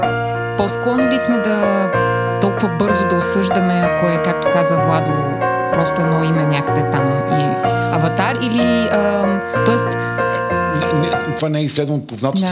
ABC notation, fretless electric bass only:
X:1
M:6/8
L:1/8
Q:3/8=63
K:Bbm
V:1 name="Fretless electric bass" clef=bass
B,,,3 F,,3 | B,,,3 F,,3 | E,,3 B,,,3 | E,,3 B,,,3 |
B,,,3 F,,3 | B,,,3 F,,3 |]